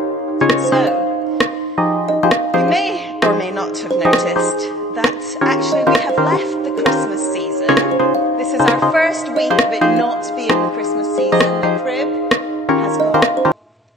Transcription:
Already playing: ambient pad D#4 G4 C#5 F5 C6
0.41 synth stab C#3 D#4 F4 G#4 C#5
0.50 cross-stick
0.64 kalimba C5
0.72 synth stab C#3 D#4 F4 G#4 C5, kalimba C5
0.87 kalimba F5
1.40 cross-stick
1.78 synth stab F3 D#4 G4 G#4 D#5
2.08 kalimba D#5
2.18 ambient pad G#4
2.23 synth stab F3 D#4 G4 G#4 C5, kalimba F5
2.31 cross-stick
2.54 synth stab F3 D#4 G4 G#4 C5, kalimba F5
2.68 kalimba F5
3.22 synth stab F3 D#4 G4 G#4 C5, cross-stick
3.91 kalimba C5
4.05 synth stab F3 D#4 G4 G#4 D#5, kalimba C5
4.13 cross-stick
4.36 synth stab F3 D#4 G4 G#4 C5
5.04 cross-stick
5.41 synth stab D#3 C#4 F4 G4 A#4 C#5
5.49 ambient pad D#4
5.72 ambient pad G4, kalimba D#5
5.87 synth stab D#3 C#4 F4 G4 A#4 C5, kalimba F5
5.95 kalimba F5, cross-stick
6.01 ambient pad C#5
6.10 kalimba C5
6.18 synth stab D#3 C#4 F4 G4 A#4 C5
6.32 kalimba G4
6.78 kalimba A#4
6.86 synth stab D#3 C#4 F4 G4 A#4 C5, cross-stick
7.69 synth stab C#3 D#4 F4 G#4 C#5, cross-stick
7.77 cross-stick
7.91 kalimba C5
7.99 synth stab C#3 D#4 F4 G#4 C5, kalimba C5, ambient pad F5
8.15 kalimba F5
8.59 synth stab C#3 D#4 F4 G#4 C5
8.68 cross-stick
8.82 synth stab C#3 D#4 F4 G#4 C5
9.36 kalimba D#5
9.44 ambient pad G#4
9.50 synth stab F3 D#4 G4 G#4 C5, kalimba F5
9.59 kalimba F5, cross-stick
9.81 synth stab F3 D#4 G4 G#4 C5, kalimba F5
9.96 kalimba F5
10.50 synth stab F3 D#4 G4 G#4 C5, cross-stick
11.18 kalimba C5
11.32 synth stab F3 D#4 G4 G#4 D#5, kalimba C5
11.40 cross-stick
11.63 synth stab F3 D#4 G4 G#4 C5
12.31 cross-stick
12.69 synth stab D#3 C#4 F4 G4 A#4 C#5
12.92 ambient pad G4
13.00 kalimba D#5
13.14 synth stab D#3 C#4 F4 G4 A#4 C5, kalimba F5
13.22 cross-stick
13.31 ambient pad C#5
13.37 kalimba C5
13.45 synth stab D#3 C#4 F4 G4 A#4 C5

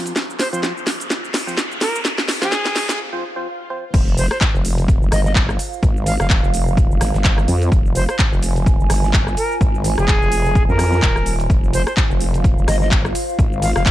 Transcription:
Already playing: synth stab F3 C4 F4 C5, ambient pad F4 C5 F5, riser
0.06 closed hi-hat, shaker
0.16 snare, closed hi-hat, shaker
0.30 shaker
0.39 flute C5, snare, closed hi-hat, open hi-hat
0.53 synth stab F3 C4 F4 C5, flute C5, closed hi-hat, shaker
0.63 snare, closed hi-hat, shaker
0.77 shaker
0.87 snare, closed hi-hat, open hi-hat
1.00 closed hi-hat, shaker
1.10 snare, closed hi-hat, shaker
1.25 shaker
1.34 snare, closed hi-hat, open hi-hat
1.47 synth stab F3 C4 F4 C5, snare, shaker
1.57 snare, closed hi-hat, shaker
1.72 shaker
1.81 flute A#4, snare, closed hi-hat, open hi-hat
1.95 shaker
2.05 snare, closed hi-hat, shaker
2.18 snare, shaker
2.28 snare, closed hi-hat, open hi-hat
2.42 synth stab F3 C4 F4 F5, flute G#4, snare, shaker
2.52 snare, closed hi-hat, shaker
2.65 snare, shaker
2.76 snare, closed hi-hat, open hi-hat
2.89 snare, shaker
2.99 swell
3.13 synth stab F3 C4 F4 C5
3.36 synth stab F3 C4 F4 C5
3.70 synth stab F3 C4 F4 C5
3.94 wobble bass F1, ambient pad F4, kick, closed hi-hat, crash, shaker
4.08 shaker
4.17 flute C5, closed hi-hat, open hi-hat, shaker
4.31 flute C5, cross-stick, closed hi-hat, shaker
4.41 ambient pad F5, kick, snare, clap, closed hi-hat, shaker
4.54 wobble bass F1, shaker
4.62 ambient pad C5, closed hi-hat, open hi-hat, shaker
4.78 closed hi-hat, shaker
4.88 kick, closed hi-hat, shaker
5.02 wobble bass F1, shaker
5.12 wobble bass G1, flute D#5, cross-stick, snare, closed hi-hat, open hi-hat, shaker
5.25 flute D#5, snare, shaker
5.36 kick, snare, clap, closed hi-hat, shaker
5.49 cross-stick, shaker
5.59 closed hi-hat, open hi-hat, shaker
5.73 shaker
5.83 wobble bass G#1, kick, closed hi-hat, shaker
5.97 shaker
6.06 flute F5, snare, closed hi-hat, open hi-hat, shaker
6.20 wobble bass F1, flute F5, cross-stick, snare, shaker
6.30 kick, snare, clap, closed hi-hat, shaker
6.43 wobble bass F1, shaker
6.54 closed hi-hat, open hi-hat, shaker
6.68 shaker
6.77 kick, closed hi-hat, shaker
6.91 wobble bass F1, shaker
7.01 wobble bass G#1, cross-stick, snare, closed hi-hat, open hi-hat, shaker
7.14 wobble bass G1, snare, shaker
7.24 kick, snare, clap, closed hi-hat, shaker
7.38 cross-stick, shaker
7.48 wobble bass F2, closed hi-hat, open hi-hat, shaker
7.62 closed hi-hat, shaker
7.72 wobble bass F1, kick, closed hi-hat, shaker
7.86 shaker
7.95 flute C5, closed hi-hat, open hi-hat, shaker
8.09 flute C5, cross-stick, closed hi-hat, shaker
8.19 ambient pad G#5, kick, snare, clap, closed hi-hat, shaker
8.32 wobble bass F1, shaker
8.42 closed hi-hat, open hi-hat, shaker
8.56 closed hi-hat, shaker
8.66 kick, closed hi-hat, shaker
8.80 wobble bass F1, shaker
8.90 wobble bass G1, cross-stick, snare, closed hi-hat, open hi-hat, shaker
9.03 snare, shaker
9.14 kick, snare, clap, closed hi-hat, shaker
9.27 cross-stick, shaker
9.37 flute A#4, closed hi-hat, open hi-hat, shaker
9.51 shaker
9.61 wobble bass G#1, kick, closed hi-hat, shaker
9.75 shaker
9.84 snare, closed hi-hat, open hi-hat, shaker
9.98 wobble bass F1, flute G#4, cross-stick, snare, shaker
10.08 kick, snare, clap, closed hi-hat, shaker
10.21 wobble bass F1, shaker
10.32 closed hi-hat, open hi-hat, shaker
10.46 shaker
10.55 kick, closed hi-hat, shaker
10.69 wobble bass F2, flute A#4, shaker
10.79 cross-stick, snare, closed hi-hat, open hi-hat, shaker
10.92 snare, shaker
11.02 wobble bass D#1, kick, snare, clap, closed hi-hat, shaker
11.16 cross-stick, shaker
11.26 closed hi-hat, open hi-hat, shaker
11.40 closed hi-hat, shaker
11.50 wobble bass F1, kick, closed hi-hat, shaker
11.64 shaker
11.73 flute C5, closed hi-hat, open hi-hat, shaker
11.87 flute C5, cross-stick, closed hi-hat, shaker
11.97 ambient pad F5, kick, snare, clap, closed hi-hat, shaker
12.10 wobble bass F1, shaker
12.21 closed hi-hat, open hi-hat, shaker
12.34 closed hi-hat, shaker
12.44 kick, closed hi-hat, shaker
12.58 wobble bass F1, shaker
12.68 wobble bass G1, flute D#5, cross-stick, snare, closed hi-hat, open hi-hat, shaker
12.81 flute D#5, snare, shaker
12.91 kick, snare, clap, closed hi-hat, shaker
13.05 cross-stick, shaker
13.15 closed hi-hat, open hi-hat, shaker
13.29 shaker
13.39 wobble bass G#1, kick, closed hi-hat, shaker
13.53 shaker
13.62 flute F5, snare, closed hi-hat, open hi-hat, shaker
13.76 wobble bass F1, flute F5, cross-stick, snare, shaker
13.86 kick, snare, clap, closed hi-hat, shaker

